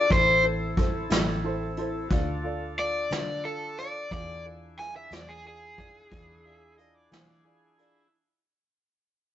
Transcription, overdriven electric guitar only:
0.00 0.11 D5 medium
0.12 0.44 C5 medium
2.79 3.43 D5 medium
3.45 3.77 A4 medium
3.79 4.11 D5 medium
4.12 4.44 D5 medium
4.79 4.95 G#5 medium
4.96 5.13 E5 medium
5.13 5.28 D5 medium
5.29 5.45 G#4 medium
5.47 6.75 G#4 medium

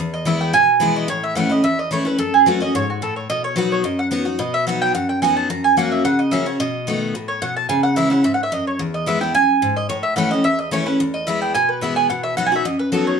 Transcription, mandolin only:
0.14 0.26 D#5 loud
0.27 0.40 E5 medium
0.41 0.53 G5 medium
0.54 0.93 G#5 loud
0.96 1.09 D#5 medium
1.10 1.23 C#5 medium
1.24 1.36 E5 medium
1.37 1.50 F#5 loud
1.51 1.64 D#5 medium
1.64 1.78 E5 medium
1.79 1.91 D#5 medium
1.92 2.06 C#5 medium
2.06 2.19 B4 medium
2.19 2.33 A4 medium
2.34 2.46 G#4 medium
2.48 2.61 B4 medium
2.62 2.74 D#5 loud
2.75 2.89 C#5 medium
2.90 3.02 F#4 medium
3.03 3.16 A4 medium
3.16 3.29 C#5 medium
3.30 3.43 D#5 medium
3.44 3.57 C#5 loud
3.58 3.71 B4 medium
3.72 3.84 C#5 medium
3.85 3.98 D#5 medium
3.99 4.07 F#5 medium
4.40 4.53 D#5 medium
4.54 4.66 E5 loud
4.67 4.81 F#5 medium
4.82 4.94 G5 loud
4.95 5.08 F#5 medium
5.09 5.22 G5 medium
5.22 5.36 G#5 medium
5.37 5.49 A5 loud
5.50 5.64 A#5 loud
5.64 5.77 G#5 loud
5.78 5.91 F#5 medium
5.92 6.04 E5 medium
6.05 6.18 F#5 loud
6.19 6.32 D#5 medium
6.32 6.46 E5 medium
6.47 6.59 C#5 medium
6.60 6.99 D#5 medium
7.28 7.41 C#5 medium
7.42 7.56 F#5 loud
7.57 7.69 A5 loud
7.69 7.83 G#5 medium
7.83 7.96 F#5 loud
7.97 8.11 E5 medium
8.11 8.24 F#5 medium
8.25 8.34 E5 medium
8.34 8.43 F#5 medium
8.43 8.52 E5 medium
8.53 8.66 D#5 medium
8.67 8.80 C#5 medium
8.94 9.07 D#5 loud
9.08 9.21 E5 medium
9.21 9.34 G5 medium
9.35 9.74 G#5 loud
9.77 9.89 D#5 medium
9.89 10.03 C#5 medium
10.03 10.16 E5 medium
10.16 10.31 F#5 loud
10.31 10.44 D#5 medium
10.45 10.58 E5 loud
10.59 10.72 D#5 medium
10.72 10.86 C#5 medium
10.87 10.99 B4 loud
11.14 11.27 D#5 medium
11.27 11.41 E5 medium
11.42 11.54 G5 medium
11.54 11.68 G#5 loud
11.69 11.82 B4 medium
11.82 11.96 E5 medium
11.96 12.09 G#5 loud
12.10 12.23 F#5 medium
12.24 12.37 E5 loud
12.37 12.46 F#5 medium
12.46 12.55 G#5 loud
12.56 12.65 E5 medium
12.65 12.79 D#5 medium
12.79 12.92 B4 medium
12.92 13.06 A4 medium
13.07 13.20 C#5 medium

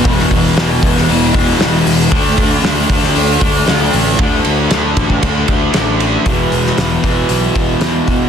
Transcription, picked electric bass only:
0.05 0.26 E1 loud
0.32 0.53 E1 medium
0.56 0.78 E1 medium
0.83 1.04 E1 medium
1.10 1.30 E1 loud
1.35 1.56 E1 medium
1.61 1.82 E1 medium
1.86 2.07 E1 medium
2.12 2.33 D2 medium
2.38 2.59 D2 medium
2.63 2.85 D2 medium
2.89 3.11 D2 medium
3.15 3.37 D2 medium
3.41 3.62 D2 medium
3.68 3.89 D2 medium
3.94 4.15 A1 medium
4.19 4.40 D2 loud
4.46 4.66 D2 medium
4.72 4.92 D2 medium
4.97 5.17 A1 medium
5.23 5.43 D2 loud
5.49 5.69 D2 medium
5.74 6.16 A1 medium
6.26 6.44 E1 medium
6.52 6.70 E1 medium
6.78 6.96 E1 medium
7.04 7.22 E1 medium
7.30 7.48 B1 medium
7.56 7.74 E1 medium
7.82 8.00 E2 medium
8.08 8.26 E1 medium

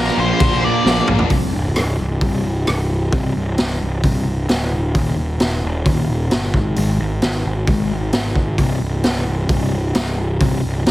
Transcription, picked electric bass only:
0.17 0.31 A#1 medium
0.41 0.68 A#1 medium
0.85 0.99 A#1 medium
1.09 1.23 A#1 medium
1.30 1.52 C1 medium
1.54 1.75 C1 medium
1.76 1.98 C1 medium
1.99 2.20 C1 medium
2.21 2.65 C1 medium
2.67 3.10 C1 medium
3.13 3.34 C1 medium
3.35 3.57 C1 medium
3.58 3.80 C1 medium
3.81 4.03 C1 medium
4.04 4.47 C1 medium
4.49 4.92 D1 medium
4.95 5.17 D#1 medium
5.17 5.39 D#1 medium
5.41 5.62 D#1 medium
5.63 5.85 D#1 medium
5.86 6.29 D#1 medium
6.31 6.53 G1 medium
6.54 6.76 G#1 medium
6.77 6.99 G#1 medium
7.00 7.21 G#1 medium
7.22 7.44 G#1 medium
7.45 7.67 G#1 medium
7.68 8.11 G#1 medium
8.13 8.56 G#1 medium
8.59 8.80 C1 medium
8.81 9.03 C1 medium
9.04 9.26 C1 medium
9.27 9.49 C1 medium
9.49 9.93 C1 medium
9.95 10.39 C1 medium
10.41 10.63 C1 medium
10.64 10.85 C1 medium
10.86 10.91 C1 medium

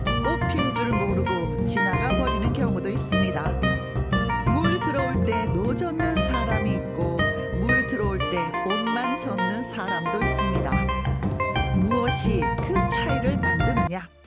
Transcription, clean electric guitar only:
0.07 0.17 D5 medium
0.25 0.34 A#4 medium
0.41 0.51 F4 medium
0.59 0.69 D5 medium
0.76 0.86 A#4 medium
0.93 1.03 F4 medium
1.26 1.36 A#4 medium
1.77 1.87 A#4 medium
1.93 2.03 F4 medium
2.10 2.20 D#5 medium
2.27 2.37 C5 medium
3.12 3.22 D#5 medium
3.63 3.73 D#5 medium
4.13 4.23 D5 medium
4.30 4.40 A#4 medium
4.47 4.57 F4 medium
4.64 4.74 D5 medium
4.81 4.91 A#4 medium
4.99 5.08 F4 medium
5.32 5.42 A#4 medium
6.00 6.09 F4 medium
6.17 6.26 D#5 medium
6.34 6.44 C5 medium
6.52 6.61 G4 medium
7.19 7.29 D#5 medium
7.69 7.79 D#5 medium
8.20 8.30 D5 medium
8.37 8.46 A#4 medium
8.54 8.64 F4 medium
8.70 8.80 D5 medium
8.87 8.97 A#4 medium
9.04 9.14 F4 medium
9.38 9.48 A#4 medium
9.88 9.98 A#4 medium
10.06 10.16 F4 medium
10.21 10.32 G4 medium
10.39 10.49 C5 medium
10.72 10.82 G4 medium
10.89 10.99 C5 medium
11.05 muted clean electric guitar stroke medium
11.23 muted clean electric guitar stroke medium
11.40 11.50 C5 medium
11.56 11.66 G5 medium
11.91 12.01 C5 medium
12.08 12.18 G5 medium
12.42 12.52 A#4 medium
12.76 12.86 F4 medium
12.92 13.02 A#4 medium
13.09 13.19 F5 medium
13.43 13.53 A#4 medium
13.60 13.70 F5 medium
13.77 13.87 F4 medium

